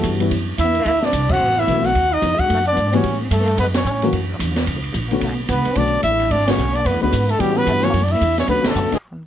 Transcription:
Already playing: grand piano E3 G3 B3 C#4 F#4, trombone A3, trumpet A4
0.03 upright bass G2, kick, hi-hat pedal, ride
0.19 grand piano E3 G3 B3 C#4 E4, ride
0.31 upright bass F#2, kick, ride
0.58 upright bass E2, trombone E4, trumpet E5, kick, hi-hat pedal, ride
0.75 ride
0.85 upright bass D2, trombone E4, trumpet E5, kick, ride
1.02 trombone D4, trumpet D5, snare
1.13 upright bass C2, kick, hi-hat pedal, ride
1.29 trombone F#4, trumpet F#5, kick, crash
1.40 upright bass A1
1.50 snare
1.57 trombone E4, trumpet E5, snare
1.67 upright bass B1, grand piano E3 A3 B3 C4 F#4, kick, hi-hat pedal, ride
1.84 trombone F#4, trumpet F#5, snare, ride
1.95 upright bass D#2, kick, ride
2.13 trombone D#4, trumpet D#5
2.22 upright bass F2, kick, snare, hi-hat pedal, ride
2.38 trombone F#4, trumpet F#5, muted upright bass stroke, kick, ride
2.49 upright bass F#2, kick, ride
2.66 trombone D4, trumpet D5
2.76 upright bass G#2, kick, hi-hat pedal, ride
2.93 grand piano E3 G3 B3 C#4 F#4, trombone C#4, trumpet C#5, ride
3.03 upright bass A2, kick, ride
3.31 upright bass G2, trombone A3, trumpet A4, kick, hi-hat pedal, ride
3.47 ride
3.58 upright bass F#2, trombone B3, trumpet B4, kick, ride
3.74 trombone C#4, trumpet C#5, snare, ride
3.84 upright bass A2, hi-hat pedal
4.02 grand piano E3 F#3 A#3 C#4 F#4, ride
4.12 upright bass F#2, kick, ride
4.39 upright bass E2, kick, hi-hat pedal, ride
4.56 snare, ride
4.66 upright bass C#2, kick, ride
4.84 ride
4.94 upright bass A#1, kick, hi-hat pedal, ride
5.11 grand piano D3 A3 B3 C#4 F#4, ride
5.21 upright bass B1, kick, ride
5.49 upright bass C#2, trombone B3, trumpet B4, kick, hi-hat pedal, ride
5.65 muted upright bass stroke, ride
5.75 upright bass B1, grand piano D3 A3 B3 C#4 F#4, trombone D4, trumpet D5, kick, ride
6.03 upright bass A1, trombone E4, trumpet E5, kick, hi-hat pedal, ride
6.20 ride
6.30 upright bass G#1, trombone D4, trumpet D5, kick, ride
6.46 grand piano D3 G#3 B3 C#4 F#4, trombone C#4, trumpet C#5, snare, ride
6.57 upright bass B1, hi-hat pedal
6.74 trombone D4, trumpet D5, ride
6.85 upright bass F#2, trombone B3, trumpet B4, kick, ride
6.94 upright bass E2
7.01 upright bass D2, grand piano D3 G#3 B3 C#4 F#4, trombone B3, trumpet B4
7.12 upright bass G#2, kick, hi-hat pedal, ride
7.29 trombone A3, trumpet A4, ride
7.39 upright bass A2, grand piano E3 G3 B3 C#4 F#4, trombone G3, trumpet G4, kick, ride
7.56 trombone B3, trumpet B4, snare
7.66 upright bass G2, kick, hi-hat pedal, ride
7.83 grand piano E3 F#3 A#3 C#4 F#4, trombone C#4, trumpet C#5, snare, ride
7.93 upright bass F#2, kick, ride
8.03 trombone D4, trumpet D5
8.11 trombone E4, trumpet E5
8.21 upright bass E2, kick, hi-hat pedal, ride
8.38 trombone C#4, trumpet C#5, snare, ride
8.47 upright bass D2, grand piano D3 A3 B3 C#4 F#4, trombone B3, trumpet B4, kick, ride
8.64 trombone A3, muted upright bass stroke, snare, ride
8.68 trumpet A4
8.75 upright bass F#2, hi-hat pedal
8.92 grand piano D3 G#3 B3 C#4 F#4, trombone G#3, trumpet G#4, muted upright bass stroke, snare, ride

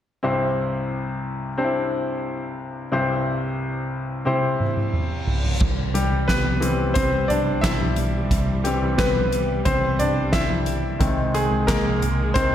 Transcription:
0.23 grand piano C2 G2 C4 E4 G4 C5
1.58 grand piano C4 D4 G4 C5
1.64 grand piano E4
2.92 grand piano C2 G2 C4 E4 G4 C5
4.25 grand piano C4 E4 G4 C5, high tom, reverse cymbal
4.60 mid tom
4.77 mid tom
4.93 mid tom
5.27 floor tom
5.44 floor tom
5.60 picked electric bass C2, string section E3 G3, kick, crash
5.94 grand piano G3 G4, closed hi-hat
6.12 picked electric bass C2
6.28 grand piano B3 B4, kick, snare, clap, closed hi-hat
6.60 grand piano E3 G3 C4, closed hi-hat
6.94 picked electric bass C2, grand piano C4 C5, kick, closed hi-hat
7.28 grand piano D4 D5, closed hi-hat, floor tom
7.61 picked electric bass B1, grand piano E4 E5, kick, snare, clap, closed hi-hat
7.80 floor tom
7.96 picked electric bass B1, closed hi-hat
8.31 picked electric bass C2, kick, closed hi-hat
8.64 grand piano E3 G3 C4 G4, closed hi-hat
8.81 picked electric bass C2
8.98 grand piano B3 B4, kick, snare, clap, closed hi-hat
9.32 closed hi-hat
9.65 picked electric bass C2, grand piano C4 C5, kick, closed hi-hat
9.99 grand piano D4 D5, closed hi-hat, floor tom
10.32 grand piano E4 E5, kick, snare, clap, closed hi-hat
10.50 floor tom
10.66 closed hi-hat
10.99 picked electric bass C2, grand piano D#3 G#3 C4, string section D#3 G#3, kick, closed hi-hat
11.34 grand piano G#3 G#4, closed hi-hat
11.51 picked electric bass C2
11.67 grand piano A#3 A#4, kick, snare, clap, closed hi-hat
12.02 closed hi-hat, floor tom
12.34 picked electric bass C2, grand piano D#3 G#3 C4 C5, kick, closed hi-hat

